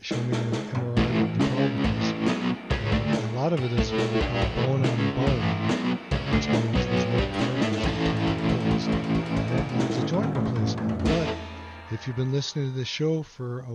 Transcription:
0.11 snare medium
0.32 snare medium
0.52 snare medium
0.75 mid tom loud
0.96 1.18 A2 loud
0.96 1.19 E3 loud
0.96 1.20 A3 loud
0.96 kick loud
0.96 crash medium
1.19 1.37 A2 medium
1.19 1.37 E3 medium
1.40 1.83 C#3 medium
1.40 1.84 G#3 medium
1.40 1.84 C#4 medium
1.40 snare loud
1.40 crash medium
1.84 2.27 A2 loud
1.84 2.27 E3 loud
1.84 2.28 A3 loud
1.84 kick loud
1.84 crash medium
2.26 2.48 B2 medium
2.26 2.49 F#3 medium
2.26 2.49 B3 loud
2.26 snare loud
2.26 crash medium
2.50 muted overdriven electric guitar stroke medium
2.71 2.91 C#3 medium
2.71 2.92 G#3 loud
2.71 2.92 C#4 loud
2.71 kick loud
2.71 crash medium
2.92 3.12 D3 medium
2.92 3.13 A3 loud
2.92 3.14 D4 medium
2.92 kick loud
3.13 snare loud
3.13 crash medium
3.57 muted overdriven electric guitar stroke medium
3.57 crash medium
3.78 4.19 A3 loud
3.78 4.20 E4 loud
3.78 4.21 A4 loud
3.78 kick loud
3.98 snare loud
3.98 crash medium
4.20 4.41 G3 medium
4.20 4.41 D4 loud
4.20 4.42 G4 loud
4.20 kick loud
4.42 4.62 A2 medium
4.42 4.63 E3 loud
4.42 4.64 A3 loud
4.42 kick loud
4.42 crash medium
4.64 4.81 A2 medium
4.64 4.80 E3 medium
4.84 5.26 C#3 medium
4.84 5.26 G#3 medium
4.84 5.27 C#4 medium
4.84 snare loud
4.84 crash medium
5.27 5.69 A2 loud
5.27 5.69 E3 loud
5.27 5.70 A3 loud
5.27 kick loud
5.27 crash medium
5.69 5.90 B2 medium
5.69 5.91 F#3 loud
5.69 5.91 B3 loud
5.69 snare loud
5.69 crash medium
5.92 muted overdriven electric guitar stroke medium
6.11 6.32 C#3 loud
6.11 6.33 G#3 medium
6.11 6.33 C#4 medium
6.11 kick loud
6.11 crash medium
6.32 6.53 D3 medium
6.32 6.54 A3 loud
6.32 6.54 D4 medium
6.32 kick loud
6.53 snare loud
6.53 crash medium
6.74 7.18 B2 medium
6.74 7.18 F#3 medium
6.74 7.19 B3 medium
6.74 kick loud
6.97 crash medium
7.18 7.40 G3 loud
7.18 7.41 D4 loud
7.18 7.41 G4 loud
7.18 kick loud
7.39 7.61 C#3 medium
7.39 7.61 G#3 medium
7.39 7.62 C#4 loud
7.39 snare medium
7.61 7.83 A3 medium
7.61 7.84 E4 medium
7.61 7.84 A4 loud
7.61 snare medium
7.72 snare medium
7.83 11.06 A2 medium
7.83 11.07 E3 loud
7.83 11.08 A3 loud
7.83 11.08 C#4 loud
7.83 11.09 E4 loud
7.83 kick loud
7.83 crash medium
7.88 11.11 A4 loud
8.05 kick medium
8.05 crash soft
8.17 crash soft
8.27 kick medium
8.27 crash soft
8.38 crash soft
8.49 kick medium
8.49 crash medium
8.60 crash soft
8.71 kick medium
8.71 crash soft
8.82 crash medium
8.92 kick medium
8.92 crash medium
9.04 crash medium
9.15 kick medium
9.15 crash soft
9.26 crash medium
9.37 kick medium
9.37 crash medium
9.48 crash soft
9.57 kick medium
9.57 crash soft
9.69 crash soft
9.79 snare medium
9.90 snare loud
10.02 high tom medium
10.13 high tom medium
10.23 high tom loud
10.35 mid tom medium
10.46 mid tom medium
10.56 mid tom medium
10.67 mid tom loud
10.78 mid tom loud
10.89 floor tom loud
11.00 floor tom loud
11.05 11.26 A2 medium
11.05 11.26 E3 medium
11.05 11.27 A3 medium
11.05 11.27 C#4 loud
11.05 kick loud
11.05 snare loud
11.05 crash loud
11.10 11.28 E4 loud
11.10 11.28 A4 medium

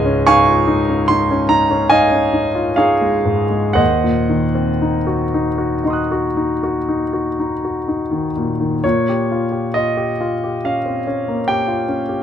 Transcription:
0.00 3.75 C#2 medium
0.00 3.25 G#2 soft
0.00 0.18 G#3 soft
0.00 0.22 D#5 medium
0.00 0.23 F5 medium
0.00 0.26 G#5 medium
0.05 0.40 C#4 soft
0.27 0.61 D#4 medium
0.27 1.05 F5 medium
0.27 1.06 G#5 medium
0.27 1.09 C#6 loud
0.48 0.81 F4 soft
0.67 1.01 D#4 medium
0.89 1.22 C#4 soft
1.08 1.42 D#4 soft
1.08 1.49 C6 medium
1.31 1.63 C#4 medium
1.49 1.83 D#4 soft
1.49 1.91 A#5 medium
1.71 2.04 C#4 soft
1.90 2.26 D#4 soft
1.90 2.75 D#5 medium
1.90 2.75 F5 medium
1.90 2.78 G#5 loud
2.11 2.47 C#4 soft
2.33 2.70 D#4 soft
2.55 2.93 F4 soft
2.76 3.17 D#4 soft
2.76 3.75 G#4 medium
2.76 3.75 C#5 medium
2.76 3.78 F5 medium
3.01 3.42 G#3 soft
3.25 3.68 G#2 soft
3.51 3.78 G#3 soft
3.73 8.77 D#2 soft
3.73 8.29 C5 medium
3.73 5.82 D#5 medium
3.73 8.32 F#5 medium
4.04 4.45 A#2 soft
4.29 4.71 D#3 soft
4.55 4.96 C4 soft
4.82 5.23 D#4 soft
5.07 5.48 F#4 soft
5.34 5.75 D#4 soft
5.58 6.00 F#4 soft
5.84 6.26 D#4 soft
5.84 8.79 D#5 soft
5.84 8.81 C6 soft
5.90 8.82 D#6 soft
5.90 8.84 F#6 soft
6.12 6.52 F#4 soft
6.37 6.77 D#4 soft
6.63 7.03 F#4 soft
6.89 7.28 D#4 soft
7.13 7.52 F#4 soft
7.39 7.77 D#4 soft
7.65 8.02 F#4 soft
7.88 8.26 D#4 soft
8.11 8.51 D#3 soft
8.37 8.75 A#2 soft
8.61 8.84 D#3 soft
8.84 12.22 A#2 soft
8.84 9.73 C#5 medium
9.09 9.43 G4 soft
9.32 9.66 F4 soft
9.51 9.74 G4 soft
9.74 10.11 F4 soft
9.74 10.64 D#5 medium
9.97 10.33 G4 soft
10.21 10.55 F4 soft
10.44 10.77 G4 soft
10.65 10.99 C#4 soft
10.65 11.49 F5 medium
10.86 11.06 C4 soft
11.07 11.40 C#4 soft
11.28 11.61 A#3 soft
11.48 11.82 G4 soft
11.48 12.22 G5 medium
11.68 12.03 F4 soft
11.88 12.22 C#4 soft
12.09 12.22 G4 soft

